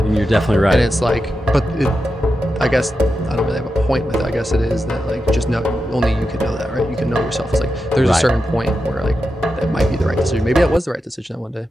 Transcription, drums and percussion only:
0.16 cowbell, low conga
0.34 bombo rim, djembe slap, high conga
0.53 bombo rim, cowbell, djembe tone, high conga
0.72 bombo rim, bombo low, cowbell, djembe bass, low conga
0.91 djembe slap, high conga
1.09 cowbell, djembe slap, djembe tone, high conga
1.28 djembe slap, high conga
1.47 bombo rim, bombo low, cowbell, djembe slap, djembe bass
1.66 djembe tone, high conga
1.85 cowbell, djembe slap, high conga, low conga
2.05 bombo rim, cowbell
2.23 bombo low, djembe slap, djembe tone, djembe bass
2.42 cowbell, high conga
2.62 bombo rim, djembe slap
2.80 cowbell, djembe tone
3.00 bombo rim, bombo low, cowbell, djembe bass, low conga
3.18 djembe slap, high conga
3.38 cowbell, djembe slap, high conga, djembe tone
3.57 djembe slap, high conga
3.76 bombo low, cowbell, djembe slap, djembe bass
3.95 djembe tone, high conga
4.14 cowbell, djembe slap, high conga, low conga
4.33 cowbell
4.51 bombo low, djembe slap, djembe tone, djembe bass
4.71 cowbell, high conga
4.90 djembe slap
5.08 cowbell, djembe tone
5.27 bombo rim, bombo low, cowbell, djembe bass, low conga
5.46 djembe slap, high conga
5.65 cowbell, djembe slap, djembe tone, high conga
5.85 djembe slap, high conga
6.02 bombo rim, bombo low, cowbell, djembe slap, djembe bass
6.22 high conga, djembe tone
6.40 cowbell, djembe slap, high conga, low conga
6.59 bombo rim, cowbell
6.79 djembe slap, djembe tone, djembe bass
6.98 cowbell, high conga
7.16 bombo rim, djembe slap
7.35 cowbell, djembe tone
7.53 bombo low, cowbell, high conga, djembe bass, low conga
7.72 djembe slap
7.92 cowbell, djembe slap, djembe tone
8.11 bombo rim
8.29 bombo rim, bombo low, cowbell, djembe slap
8.48 bombo rim, high conga
8.67 bombo rim, cowbell, djembe slap, low conga
8.85 cowbell, djembe slap
9.04 bombo low, djembe slap, djembe tone, djembe bass, low conga
9.23 bombo rim, cowbell, djembe slap, low conga
9.43 bombo rim, djembe slap, high conga
9.61 bombo rim, cowbell, djembe slap, djembe tone, high conga
9.79 bombo rim, bombo low, cowbell, djembe slap, djembe bass, low conga, shekere
9.99 djembe slap, high conga, djembe bass, shekere
10.17 cowbell, djembe slap, djembe tone, high conga, djembe bass, shekere
10.36 djembe slap, djembe tone, high conga, shekere
10.55 bombo rim, bombo low, cowbell, djembe slap, djembe bass
10.56 djembe slap

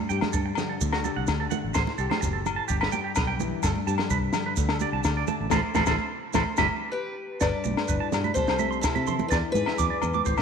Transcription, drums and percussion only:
0.10 maracas
0.21 snare, high conga, low conga, low agogo
0.33 kick, maracas
0.55 snare, low conga, low agogo, maracas
0.81 kick, maracas
0.93 snare, low agogo
1.04 high conga, maracas
1.27 kick, snare, low agogo, maracas
1.51 high conga, low conga, maracas
1.74 kick, snare, low agogo, maracas
1.87 snare, high conga
1.98 maracas
2.11 snare, high conga, low conga, low agogo
2.22 kick, snare, maracas
2.46 low conga, low agogo, maracas
2.68 kick, maracas
2.81 snare, low agogo
2.92 high conga, maracas
3.15 kick, snare, low agogo, maracas
3.40 high conga, low conga, maracas
3.63 kick, snare, low agogo, maracas
3.76 high conga
3.88 maracas
3.98 snare, low conga, low agogo
4.10 kick, maracas
4.33 snare, low conga, low agogo, maracas
4.56 kick, snare, maracas
4.69 snare, low agogo
4.80 high conga, maracas
5.04 kick, snare, low agogo, maracas
5.27 high conga, low conga, maracas
5.51 kick, snare, high conga, low agogo, maracas
5.75 kick, snare, high conga, low agogo, maracas
5.86 kick, snare, high conga, low agogo, maracas
6.33 kick, snare, high conga, low agogo, maracas
6.57 kick, snare, high conga, low agogo, maracas
7.41 kick, snare, low agogo, maracas
7.64 high conga, maracas
7.77 snare, low agogo
7.88 kick, maracas
8.12 snare, low conga, low agogo, maracas
8.24 high conga, maracas
8.35 kick, maracas
8.47 snare, low agogo, maracas
8.59 high conga, maracas
8.72 maracas
8.83 kick, snare, low agogo, maracas
8.96 high conga, maracas
9.07 low conga, maracas
9.19 high conga, maracas
9.31 kick, snare, low agogo, maracas
9.55 high conga, maracas
9.66 snare, low agogo
9.78 kick, snare, maracas
10.02 low conga, low agogo, maracas
10.14 high conga, maracas
10.25 kick, maracas
10.37 snare, low agogo, maracas

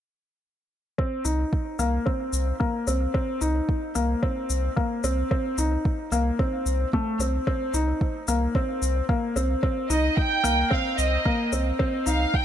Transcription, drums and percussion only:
0.99 kick
1.25 shaker
1.53 kick
1.79 shaker
2.07 kick
2.33 shaker
2.61 kick
2.87 shaker
3.15 kick
3.41 shaker
3.69 kick
3.95 shaker
4.23 kick
4.50 shaker
4.77 kick
5.04 shaker
5.31 kick
5.58 shaker
5.85 kick
6.12 shaker
6.39 kick
6.66 shaker
6.93 kick
7.20 shaker
7.47 kick
7.74 shaker
8.01 kick
8.28 shaker
8.55 kick
8.82 shaker
9.09 kick
9.37 shaker
9.63 kick
9.90 shaker
10.17 kick
10.45 shaker
10.71 kick
10.98 shaker
11.26 kick
11.53 shaker
11.80 kick
12.06 shaker
12.34 kick

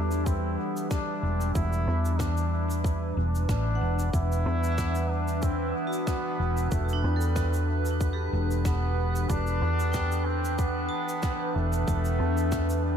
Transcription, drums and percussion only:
0.11 cabasa
0.26 kick, cabasa
0.77 cabasa
0.91 kick, cross-stick, cabasa
1.41 cabasa
1.55 kick, cabasa
1.73 cabasa
2.05 cabasa
2.19 kick, cross-stick, cabasa
2.37 cabasa
2.70 cabasa
2.84 kick, cabasa
3.35 cabasa
3.49 kick, cross-stick, cabasa
3.99 cabasa
4.13 kick, cabasa
4.32 cabasa
4.64 cabasa
4.78 kick, cross-stick, cabasa
4.95 cabasa
5.28 cabasa
5.42 kick, cabasa
5.93 cabasa
6.07 kick, cross-stick, cabasa
6.57 cabasa
6.71 kick, cabasa
6.89 cabasa
7.21 cabasa
7.36 kick, cross-stick, cabasa
7.53 cabasa
7.85 cabasa
8.01 kick, cabasa
8.51 cabasa
8.65 kick, cross-stick, cabasa
9.16 cabasa
9.30 kick, cabasa
9.47 cabasa
9.80 cabasa
9.93 kick, cross-stick, cabasa
10.12 cabasa
10.45 cabasa
10.58 kick, cabasa
11.09 cabasa
11.23 kick, cross-stick, cabasa
11.73 cabasa
11.88 kick, cabasa
12.05 cabasa
12.37 cabasa
12.52 kick, cross-stick, cabasa
12.70 cabasa

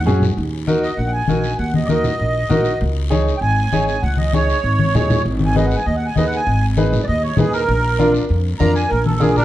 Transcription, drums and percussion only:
0.07 low conga, short guiro
0.22 low conga, short guiro
0.38 long guiro
0.68 high conga, short guiro
0.83 short guiro
0.99 long guiro
1.28 high conga, short guiro
1.44 short guiro
1.59 long guiro
1.74 high conga
1.89 high conga, short guiro
2.04 low conga, short guiro
2.20 long guiro
2.50 high conga, low conga, short guiro
2.64 short guiro
2.81 long guiro
3.12 high conga, short guiro
3.28 short guiro
3.42 long guiro
3.72 high conga, short guiro
3.88 short guiro
4.04 long guiro
4.17 high conga
4.33 high conga, short guiro
4.50 short guiro
4.64 long guiro
4.79 high conga
4.95 low conga, short guiro
5.10 low conga, short guiro
5.26 long guiro
5.40 high conga
5.56 high conga, short guiro
5.71 short guiro
5.86 long guiro
6.16 high conga, short guiro
6.32 short guiro
6.47 long guiro
6.77 high conga, short guiro
6.92 low conga, short guiro
7.08 long guiro
7.37 high conga, low conga, short guiro
7.53 short guiro
7.69 long guiro
8.00 high conga, short guiro
8.14 short guiro
8.29 long guiro
8.60 high conga, short guiro
8.76 short guiro
8.91 long guiro
9.06 high conga
9.21 high conga, short guiro
9.36 low conga, short guiro

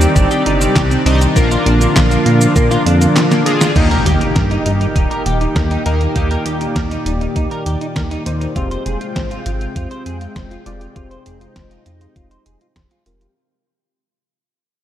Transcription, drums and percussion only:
0.01 closed hi-hat, cabasa
0.16 kick, closed hi-hat, cabasa
0.31 closed hi-hat, cabasa
0.46 closed hi-hat
0.61 closed hi-hat, cabasa
0.76 kick, snare, clap, closed hi-hat, cabasa
0.91 closed hi-hat, cabasa
1.06 closed hi-hat
1.21 closed hi-hat, cabasa
1.36 kick, closed hi-hat, cabasa
1.51 closed hi-hat, cabasa
1.66 closed hi-hat
1.81 closed hi-hat, cabasa
1.96 kick, snare, clap, closed hi-hat, cabasa
2.11 closed hi-hat, cabasa
2.26 closed hi-hat
2.41 closed hi-hat, cabasa
2.56 kick, closed hi-hat, cabasa
2.71 snare, closed hi-hat, cabasa
2.87 closed hi-hat
3.02 closed hi-hat, cabasa
3.16 snare, clap, closed hi-hat, cabasa
3.32 snare, closed hi-hat, cabasa
3.46 closed hi-hat
3.61 snare, closed hi-hat, cabasa
3.76 kick, closed hi-hat, crash
3.91 closed hi-hat
4.06 closed hi-hat
4.21 closed hi-hat
4.36 kick, snare, closed hi-hat
4.51 closed hi-hat
4.66 closed hi-hat
4.81 closed hi-hat
4.96 kick, closed hi-hat
5.11 closed hi-hat
5.26 closed hi-hat
5.41 closed hi-hat
5.56 kick, snare, closed hi-hat
5.71 closed hi-hat
5.86 closed hi-hat
6.01 closed hi-hat
6.16 kick, closed hi-hat
6.31 closed hi-hat
6.46 closed hi-hat
6.61 closed hi-hat
6.76 kick, snare, closed hi-hat
6.91 closed hi-hat
7.06 closed hi-hat
7.21 closed hi-hat
7.36 kick, closed hi-hat
7.51 closed hi-hat
7.66 closed hi-hat
7.81 closed hi-hat
7.96 kick, snare, closed hi-hat
8.11 closed hi-hat
8.26 closed hi-hat
8.41 closed hi-hat
8.56 kick, closed hi-hat
8.71 closed hi-hat
8.86 closed hi-hat
9.01 closed hi-hat
9.16 kick, snare, closed hi-hat
9.31 closed hi-hat
9.46 closed hi-hat
9.61 closed hi-hat
9.76 kick, closed hi-hat
9.91 closed hi-hat
10.06 closed hi-hat
10.21 closed hi-hat
10.36 kick, snare, closed hi-hat
10.51 closed hi-hat
10.66 closed hi-hat
10.81 closed hi-hat
10.96 kick, closed hi-hat
11.11 closed hi-hat
11.26 closed hi-hat
11.41 closed hi-hat
11.56 kick, snare, closed hi-hat
11.71 closed hi-hat
11.86 closed hi-hat
12.01 closed hi-hat
12.16 kick, closed hi-hat
12.31 closed hi-hat
12.46 closed hi-hat
12.61 closed hi-hat
12.76 kick, snare, closed hi-hat
12.91 closed hi-hat
13.06 closed hi-hat
13.21 closed hi-hat

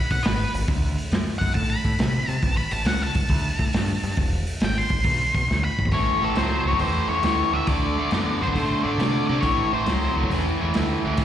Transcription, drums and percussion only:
0.10 kick, open hi-hat
0.24 snare, open hi-hat
0.55 open hi-hat
0.68 kick, open hi-hat
0.98 open hi-hat
1.12 snare, open hi-hat
1.28 snare
1.41 kick, open hi-hat
1.54 kick, open hi-hat
1.85 kick, open hi-hat
1.99 snare, open hi-hat
2.28 open hi-hat
2.42 kick, open hi-hat
2.71 open hi-hat
2.85 snare, open hi-hat
3.02 snare
3.15 kick, open hi-hat
3.29 kick, open hi-hat
3.59 kick, open hi-hat
3.73 snare, open hi-hat
4.03 open hi-hat
4.17 kick, open hi-hat
4.47 open hi-hat
4.60 snare, open hi-hat
4.76 snare
4.89 kick, open hi-hat
5.04 kick, open hi-hat
5.35 kick, open hi-hat
5.51 snare
5.79 kick
5.85 floor tom
5.91 kick, open hi-hat
6.36 snare, open hi-hat
6.73 kick
6.79 kick, open hi-hat
7.23 snare, open hi-hat
7.67 kick, open hi-hat
8.11 snare, open hi-hat
8.42 snare
8.48 kick
8.55 kick, open hi-hat
9.00 snare, open hi-hat
9.43 kick, open hi-hat
9.86 snare, open hi-hat
10.23 kick
10.30 kick, open hi-hat
10.74 snare, open hi-hat
11.17 kick, open hi-hat

